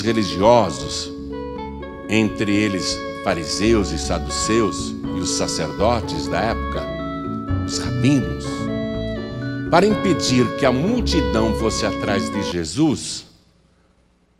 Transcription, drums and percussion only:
5.04 frame drum medium
6.03 frame drum medium
6.53 frame drum soft
6.77 frame drum soft
7.26 frame drum soft
7.50 frame drum medium
8.46 frame drum medium
8.95 frame drum soft
9.18 frame drum soft
9.67 frame drum soft
9.90 frame drum medium
10.87 frame drum medium
11.36 frame drum soft
11.60 frame drum soft
12.09 frame drum soft

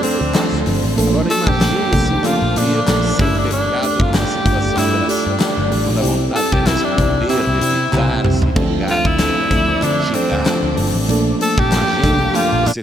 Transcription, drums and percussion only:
0.03 closed hi-hat medium
0.34 snare loud
0.34 clap medium
0.34 closed hi-hat medium
0.34 tambourine medium
0.66 open hi-hat medium
0.98 closed hi-hat loud
1.30 closed hi-hat medium
1.47 kick loud
1.61 snare loud
1.61 clap medium
1.61 closed hi-hat medium
1.61 tambourine medium
1.92 kick medium
1.92 closed hi-hat medium
2.24 clap medium
2.24 closed hi-hat medium
2.56 closed hi-hat medium
2.87 snare loud
2.87 clap medium
2.87 closed hi-hat medium
2.87 tambourine medium
3.19 kick loud
3.19 open hi-hat medium
3.51 closed hi-hat loud
3.83 closed hi-hat medium
4.00 kick loud
4.14 snare loud
4.14 clap medium
4.14 closed hi-hat medium
4.14 tambourine medium
4.46 kick medium
4.46 closed hi-hat medium
4.77 clap medium
4.77 closed hi-hat medium
5.09 closed hi-hat medium
5.40 snare loud
5.40 clap medium
5.40 closed hi-hat medium
5.40 tambourine medium
5.72 open hi-hat loud
6.04 closed hi-hat loud
6.36 closed hi-hat medium
6.52 kick medium
6.67 snare loud
6.67 clap medium
6.67 closed hi-hat medium
6.67 tambourine medium
6.98 kick medium
6.98 closed hi-hat medium
7.30 clap medium
7.30 closed hi-hat medium
7.61 closed hi-hat medium
7.93 clap medium
7.93 high tom medium
8.24 mid tom loud
8.42 floor tom medium
8.56 kick loud
8.56 crash medium
8.88 closed hi-hat medium
9.05 kick loud
9.19 snare loud
9.19 clap medium
9.19 closed hi-hat medium
9.19 tambourine medium
9.51 kick medium
9.51 closed hi-hat medium
9.82 clap medium
9.82 closed hi-hat medium
10.14 closed hi-hat medium
10.45 snare loud
10.45 clap medium
10.45 closed hi-hat medium
10.45 tambourine medium
10.77 open hi-hat loud
11.09 closed hi-hat loud
11.41 closed hi-hat medium
11.58 kick loud
11.72 snare loud
11.72 clap medium
11.72 closed hi-hat medium
11.72 tambourine medium
12.04 kick medium
12.04 closed hi-hat medium
12.35 clap medium
12.35 closed hi-hat medium
12.66 closed hi-hat medium

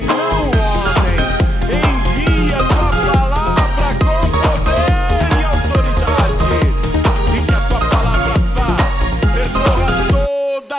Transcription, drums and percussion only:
0.09 clap loud
0.09 closed hi-hat medium
0.20 closed hi-hat medium
0.31 open hi-hat medium
0.31 ride medium
0.42 closed hi-hat medium
0.53 kick loud
0.53 closed hi-hat medium
0.53 crash medium
0.64 closed hi-hat medium
0.75 open hi-hat loud
0.75 ride medium
0.86 closed hi-hat medium
0.96 kick loud
0.96 clap loud
0.96 closed hi-hat medium
1.07 closed hi-hat medium
1.18 open hi-hat medium
1.18 ride medium
1.29 closed hi-hat medium
1.40 kick loud
1.40 closed hi-hat medium
1.51 closed hi-hat medium
1.62 open hi-hat loud
1.62 ride medium
1.73 closed hi-hat medium
1.83 kick loud
1.83 clap loud
1.83 closed hi-hat medium
1.94 closed hi-hat medium
2.05 open hi-hat medium
2.05 ride medium
2.16 closed hi-hat medium
2.27 kick loud
2.27 closed hi-hat medium
2.38 closed hi-hat medium
2.49 open hi-hat loud
2.49 ride medium
2.60 closed hi-hat medium
2.70 kick loud
2.70 clap loud
2.70 closed hi-hat medium
2.81 closed hi-hat medium
2.92 open hi-hat loud
2.92 ride medium
3.03 closed hi-hat medium
3.14 kick loud
3.14 closed hi-hat medium
3.25 closed hi-hat medium
3.36 open hi-hat loud
3.36 ride medium
3.46 closed hi-hat medium
3.57 kick loud
3.57 clap loud
3.57 closed hi-hat medium
3.68 closed hi-hat medium
3.79 open hi-hat medium
3.79 ride medium
3.90 closed hi-hat medium
4.01 kick loud
4.01 closed hi-hat medium
4.11 closed hi-hat medium
4.22 open hi-hat loud
4.22 ride medium
4.33 closed hi-hat soft
4.44 kick loud
4.44 clap loud
4.44 closed hi-hat medium
4.55 closed hi-hat medium
4.66 open hi-hat loud
4.66 ride medium
4.77 closed hi-hat medium
4.88 kick loud
4.88 closed hi-hat medium
4.99 closed hi-hat medium
5.09 open hi-hat loud
5.09 ride medium
5.20 closed hi-hat medium
5.31 kick loud
5.31 clap loud
5.31 closed hi-hat medium
5.42 closed hi-hat medium
5.53 open hi-hat loud
5.53 ride medium
5.64 closed hi-hat medium
5.75 kick loud
5.75 closed hi-hat medium
5.86 closed hi-hat soft
5.97 open hi-hat loud
5.97 ride medium
6.18 kick loud
6.18 clap loud
6.18 closed hi-hat medium
6.29 closed hi-hat medium
6.40 open hi-hat loud
6.40 ride medium
6.51 closed hi-hat medium
6.62 kick loud
6.62 closed hi-hat medium
6.73 closed hi-hat soft
6.83 open hi-hat loud
6.83 ride medium
6.94 closed hi-hat soft
7.05 kick loud
7.05 clap loud
7.05 closed hi-hat medium
7.16 closed hi-hat medium
7.27 open hi-hat medium
7.27 ride medium
7.38 closed hi-hat soft
7.49 kick loud
7.49 closed hi-hat medium
7.59 closed hi-hat medium
7.70 open hi-hat loud
7.70 ride medium
7.81 closed hi-hat soft
7.92 kick loud
7.92 clap loud
7.92 closed hi-hat medium
8.03 closed hi-hat medium
8.14 open hi-hat medium
8.14 ride medium
8.25 closed hi-hat soft
8.35 kick loud
8.35 closed hi-hat medium
8.46 closed hi-hat medium
8.57 open hi-hat loud
8.57 ride medium
8.68 closed hi-hat medium
8.79 kick loud
8.79 clap loud
8.79 closed hi-hat medium
8.90 closed hi-hat medium
9.01 open hi-hat medium
9.01 ride medium
9.12 closed hi-hat soft
9.22 kick loud
9.22 closed hi-hat medium
9.33 closed hi-hat medium
9.44 open hi-hat loud
9.44 ride medium
9.55 closed hi-hat medium
9.66 kick loud
9.66 clap loud
9.66 closed hi-hat medium
9.77 closed hi-hat medium
9.88 open hi-hat loud
9.88 ride medium
9.99 closed hi-hat medium
10.09 kick loud
10.09 closed hi-hat medium
10.20 closed hi-hat medium

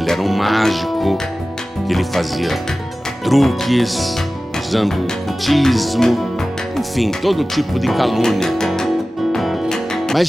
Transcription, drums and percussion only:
0.09 cajon slap medium
0.09 clap medium
0.47 cajon slap medium
0.47 clap soft
0.65 cajon slap medium
0.65 clap medium
0.84 cajon slap medium
1.03 cajon bass medium
1.20 cajon bass medium
1.20 clap medium
1.40 cajon bass medium
1.58 clap medium
1.76 cajon bass medium
1.94 cajon bass medium
1.94 clap soft
2.13 clap medium
2.33 cajon slap medium
2.50 cajon bass medium
2.50 clap medium
2.68 cajon bass medium
2.68 clap medium
3.05 cajon slap medium
3.05 clap medium
3.43 cajon bass medium
3.43 clap soft
3.61 clap medium
3.80 cajon slap medium
3.99 cajon bass medium
4.17 cajon bass medium
4.17 clap medium
4.54 cajon slap medium
4.54 clap medium
4.91 cajon bass medium
4.91 clap soft
5.10 clap medium
5.28 cajon slap medium
5.47 cajon bass medium
5.47 clap medium
5.65 cajon bass medium
5.65 clap medium
6.03 cajon slap medium
6.03 clap medium
6.39 cajon bass medium
6.39 clap soft
6.58 clap medium
6.77 cajon slap medium
6.95 cajon bass medium
7.13 cajon slap medium
7.13 clap medium
7.32 cajon slap medium
7.50 clap medium
7.69 cajon bass medium
7.87 clap soft
8.25 clap medium
8.43 clap medium
8.61 clap medium
8.79 clap medium
9.35 clap soft
9.72 clap medium
9.90 clap medium
10.09 clap medium

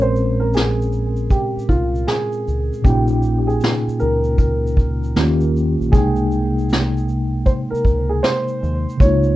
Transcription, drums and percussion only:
0.00 shaker soft
0.16 shaker soft
0.53 snare loud
0.53 closed hi-hat medium
0.53 shaker medium
0.82 shaker soft
0.92 shaker soft
1.16 shaker soft
1.30 kick medium
1.30 closed hi-hat medium
1.30 shaker medium
1.59 shaker soft
1.69 kick medium
1.69 shaker soft
1.95 shaker soft
2.08 snare loud
2.08 closed hi-hat medium
2.08 shaker medium
2.32 shaker soft
2.48 shaker soft
2.73 shaker soft
2.85 kick loud
2.85 closed hi-hat medium
2.85 shaker medium
3.07 shaker soft
3.23 shaker soft
3.49 shaker soft
3.60 snare loud
3.60 closed hi-hat medium
3.60 shaker medium
3.89 shaker soft
4.00 shaker soft
4.24 shaker soft
4.38 kick medium
4.38 closed hi-hat medium
4.38 shaker medium
4.67 shaker soft
4.77 kick medium
4.77 shaker soft
5.03 shaker soft
5.16 snare loud
5.16 closed hi-hat medium
5.16 shaker medium
5.41 shaker soft
5.56 shaker soft
5.82 shaker soft
5.93 kick loud
5.93 closed hi-hat medium
5.93 shaker medium
6.16 shaker soft
6.31 shaker soft
6.59 shaker soft
6.69 snare loud
6.69 closed hi-hat medium
6.69 shaker medium
6.97 shaker soft
7.08 shaker soft
7.46 kick medium
7.46 closed hi-hat medium
7.46 shaker medium
7.75 shaker soft
7.85 kick medium
7.85 shaker soft
8.24 snare loud
8.24 closed hi-hat medium
8.24 shaker medium
8.48 shaker soft
8.64 shaker soft
8.89 shaker soft
9.00 kick loud
9.00 closed hi-hat medium
9.00 shaker medium
9.23 shaker soft

